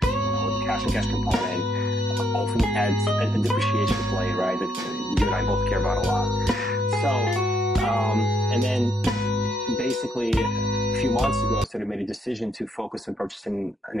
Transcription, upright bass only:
0.02 G#1
0.87 G#1
1.30 G#2
2.60 G#2
3.88 G#1
5.17 G#1
6.03 G#1
6.46 G#2
7.75 G#2
9.04 G#1
10.33 G#1
11.19 G#1

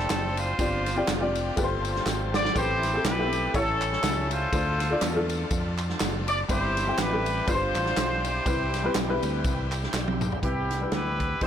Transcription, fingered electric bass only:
0.10 F#1
0.59 G1
1.08 F1
1.57 G1
2.06 G#1
2.56 A1
3.05 B1
3.54 A1
4.03 C#2
4.53 D2
5.02 E2
5.51 F2
6.01 F#1
6.49 G1
6.98 A1
7.48 G1
7.75 A1
7.97 B1
8.46 C2
8.96 B1
9.23 D2
9.45 C2
9.94 B1
10.43 C2
10.92 D2
11.42 E2

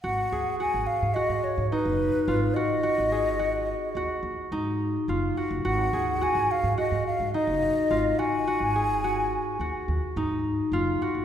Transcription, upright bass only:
0.04 G#1
0.32 D#2
0.74 G#1
1.02 G#2
1.29 G#2
1.58 G#2
1.85 F#1
2.28 G#1
2.98 G#1
3.95 D#2
4.23 D#2
4.52 G#2
5.08 F#1
5.51 F#1
5.65 G#1
5.93 D#2
6.35 G#1
6.64 G#2
6.92 G#2
7.20 G#2
7.47 F#1
7.91 G#1
8.60 G#1
9.60 D#2
9.88 D#2
10.16 G#2
10.72 F#1
11.15 F#1

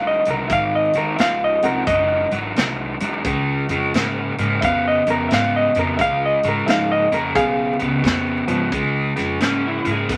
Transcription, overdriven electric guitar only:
Already playing: G#2 F#3
0.27 G#2 F#3
0.50 G#2 D#3
0.95 G#2 D#3
1.18 G#2 F3
1.63 G#2 F3
1.87 G#2 F#3
2.31 G#2 F#3
2.56 G#2 F#3
3.01 G#2 F#3
3.25 C#3 G#3
3.70 C#3 G#3
3.94 C#3 A#3
4.39 C#3 A#3
4.63 C#3 B3
5.07 C#3 B3
5.32 C#3 B3
5.76 C#3 B3
5.99 C#3 G#3
6.44 C#3 G#3
6.68 C#3 A#3
7.12 C#3 A#3
7.36 C#3 B3
7.79 C#3 B3
8.04 C#3 B3
8.47 C#3 B3
8.72 C#3 G#3
9.16 C#3 G#3
9.41 C#3 A#3
9.85 C#3 A#3
10.10 C#3 B3

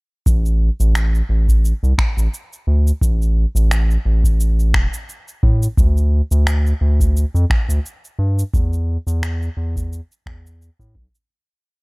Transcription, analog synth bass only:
0.26 A1
0.80 A1
1.29 A1
1.83 C2
2.17 A1
2.67 D2
3.02 A1
3.55 A1
4.05 A1
4.74 E1
5.43 A2
5.77 D2
6.31 D2
6.81 D2
7.34 F2
7.69 D2
8.19 G2
8.54 E2
9.07 E2
9.57 E2
10.26 E2
10.79 A2
10.95 B1

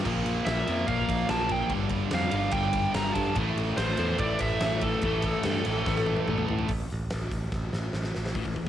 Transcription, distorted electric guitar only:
0.04 A#2 F3 A#3
0.87 A#2 F3 A#3
1.68 G2 D3 G3
2.52 G2 D3 G3
3.36 A2 E3 A3
4.19 A2 E3 A3
5.03 A2 E3 A3
5.86 A2 E3 A3

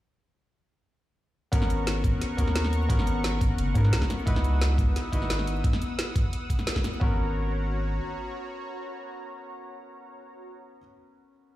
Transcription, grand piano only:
1.52 B3 C#4 F#4 A#4
2.37 B3 C#4 F#4 A#4
2.89 B3 C#4 F#4 A#4
3.74 B3 C#4 F#4 A#4
4.26 D#4 E4 F#4 B4
5.12 D#4 E4 F#4 B4
7.00 B3 C#4 F#4 A#4

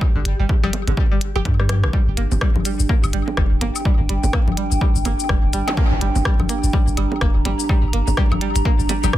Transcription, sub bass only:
0.16 G1
0.25 G1
0.40 G1
0.64 G1
0.88 G1
1.36 G1
1.45 G2
1.84 A#1
2.08 G1
2.17 G1
2.32 G1
2.56 G1
2.80 G1
3.04 G1
3.13 G1
3.37 F1
3.52 D1
3.61 G1
4.00 G1
4.09 G1
4.24 G1
4.48 G1
4.72 G1
4.96 G1
5.05 G1
5.29 F1
5.44 D1
5.53 G1
5.92 G1
6.01 G1
6.16 G1
6.40 G1
6.64 G1
6.88 G1
6.97 G1
7.21 F1
7.36 D1
7.45 G1
7.84 G1
7.93 G1
8.08 G1
8.32 G1
8.56 G1
8.80 G1
9.04 G1

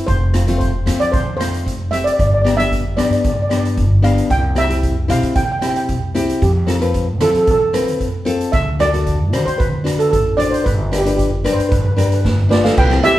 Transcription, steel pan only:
0.07 C5
0.58 C5
1.00 D5
1.12 C5
1.37 C5
1.91 E5
2.04 D5
2.13 D5
2.20 D5
2.27 D5
2.34 D5
2.42 D5
2.57 E5
2.97 D5
3.05 D5
3.13 D5
3.20 D5
3.27 D5
3.34 D5
3.42 D5
3.49 D5
3.58 D5
4.04 F5
4.31 G5
4.58 E5
5.10 F5
5.36 G5
5.45 G5
5.52 G5
5.59 G5
5.67 G5
5.76 G5
6.43 G4
7.21 A4
7.31 A4
7.37 A4
7.43 A4
7.51 A4
7.58 A4
8.52 E5
8.80 D5
9.46 C5
9.58 B4
9.99 A4
10.11 A4
10.37 D5
10.51 C5
10.64 B4
10.98 G4
11.16 G4
11.52 C5
11.69 B4
11.77 B4
11.85 B4
11.92 B4
11.99 B4
12.07 B4
12.14 B4
12.21 B4
12.29 B4
12.51 F4 D5
12.64 A4 F5
12.78 B4 G5
13.04 G4 E5

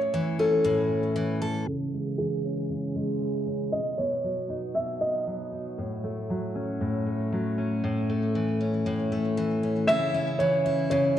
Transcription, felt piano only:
Already playing: C#5
0.39 A4
2.18 G#4
3.72 D#5
3.98 C#5
4.75 E5
5.01 D#5
9.87 E5
10.39 C#5
10.90 C#5

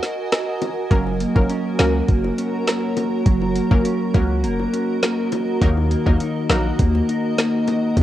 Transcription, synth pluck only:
0.91 F#3 A#3 C#4 A#4
1.36 F#3 A#3 C#4 A#4
1.79 F#3 A#3 C#4 A#4
3.71 F#3 A#3 C#4 A#4
4.14 F#3 A#3 C#4 A#4
5.62 F#3 A#3 D#4 A#4
6.06 F#3 A#3 D#4 A#4
6.50 F#3 A#3 D#4 A#4

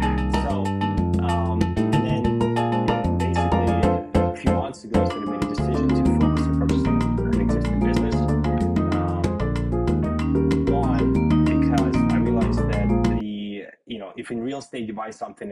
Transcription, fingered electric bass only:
Already playing: C2
0.50 G2
0.97 F2
1.77 A2
2.25 A#2
3.04 F2
3.52 F2
3.83 F2
4.15 F2
4.47 F2
4.95 F2
5.58 D2
6.06 D#2
6.85 A#1
7.33 A#1
8.12 D2
8.60 F2
9.40 A#1
9.88 D#2
10.67 A#1
11.15 D#2
11.94 A#1
12.42 A#1

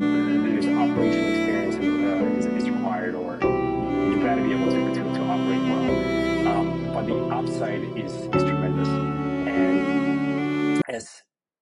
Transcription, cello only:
Already playing: D4
0.59 D4
0.99 E4
1.81 D4
2.23 B3
3.85 D4
4.25 C4
5.06 C4
5.88 E4
8.75 C#4
9.15 C#4
10.38 D4

